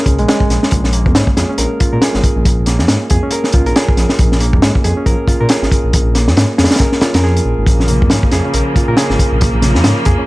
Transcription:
Already playing: A#3 C#4 F4 G#4 A#4
0.06 C#2 G#3, kick, closed hi-hat
0.19 A#1 G#3, closed hi-hat
0.28 G#3, snare, closed hi-hat
0.40 kick
0.49 A#1, snare, closed hi-hat
0.63 snare
0.71 A#1, kick, closed hi-hat
0.84 snare
0.93 A#3, closed hi-hat
1.06 F2, kick
1.15 G#2, snare, closed hi-hat
1.27 kick
1.37 F2 G#4, snare, closed hi-hat
1.49 C#4
1.58 A#1 A#4, closed hi-hat
1.80 F4, kick, closed hi-hat
1.93 A#2 A#4
2.02 G#4, snare, closed hi-hat
2.14 G#1, snare
2.24 kick, closed hi-hat
2.36 A#1
2.45 kick, closed hi-hat
2.66 A#3, snare, closed hi-hat
2.79 F2, snare
2.88 G#2, snare, closed hi-hat
3.10 F2 G#4, kick, closed hi-hat
3.23 C#4
3.31 A#4, closed hi-hat
3.44 snare
3.52 C#2 F4, kick, closed hi-hat
3.66 A#1 A#4, closed hi-hat
3.76 G#4, snare, closed hi-hat
3.88 kick
3.97 A#1, snare, closed hi-hat
4.09 snare
4.19 A#1, kick, closed hi-hat
4.32 snare
4.40 A#3, closed hi-hat
4.53 F2, kick
4.62 G#2, snare, closed hi-hat
4.75 kick
4.84 F2 G#4, closed hi-hat
4.97 C#4
5.06 A#1 A#4, kick, closed hi-hat
5.28 F4, kick, closed hi-hat
5.41 A#2 A#4
5.49 G#4, snare, closed hi-hat
5.62 G#1, snare
5.72 kick, closed hi-hat
5.84 A#1
5.93 kick, closed hi-hat
6.15 A#3, snare, closed hi-hat
6.28 F2, snare
6.37 G#2, snare, closed hi-hat
6.58 F2 G#4, snare, closed hi-hat
6.64 snare, closed hi-hat
6.71 C#4, snare, closed hi-hat
6.75 snare, closed hi-hat
6.79 A#4, kick, closed hi-hat
6.92 snare
7.01 F4, snare, closed hi-hat
7.14 F2 A#4, snare, closed hi-hat
7.23 G#4, snare
7.37 closed hi-hat
7.45 A#1
7.58 G#1
7.66 A#1 C#3 F3 A#3, kick, closed hi-hat
7.80 snare, high conga
7.88 A#3, closed hi-hat, low conga
8.01 F2, kick, high conga
8.10 G#2, snare, closed hi-hat
8.23 kick
8.32 F2 G#4, snare, closed hi-hat
8.45 C#4
8.54 A#1 A#4, closed hi-hat
8.76 F4, kick, closed hi-hat
8.88 A#2 A#4
8.97 G#4, snare, closed hi-hat
9.10 G#1, snare
9.19 kick, closed hi-hat
9.32 A#1
9.41 kick, closed hi-hat
9.54 high conga
9.62 A#3, snare, closed hi-hat, low conga
9.75 F2, snare
9.84 G#2, snare, closed hi-hat
10.05 F2 G#4, kick, closed hi-hat
10.18 C#4

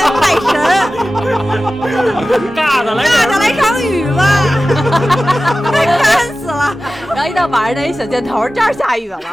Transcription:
Already playing: C#4 G#4 C6
0.14 G#2 C4
0.29 C#2
0.43 C#2 C4
0.98 G#2 C4 G#4
1.26 G#2 C4
1.82 C3 G#4
2.09 C#2 A#3 C4
2.22 D#6
2.65 G#3 G#4
2.93 C3 C4
3.07 C#2
3.20 C#2 C#4
3.75 F2 C4 G#4
4.03 F2 C#3
4.59 G#2 G#4
4.64 F6
4.88 C#2 A#3 C#4
5.40 G#3 G#4 D#6
5.71 G#2 C4
5.86 C#2
5.99 C#2 C#4
6.14 C#3 G#6
6.42 G#2
6.55 F4
6.81 C#4
7.10 C#2 G#4
7.38 C#3 C#4
7.65 C#3
7.93 C#2 G#4
8.21 C4
8.44 G6
8.77 C#4

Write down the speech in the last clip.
拜神，尬的来点儿那来场雨吧，快干死了！然后一到晚上，那一小箭头，这儿下雨了。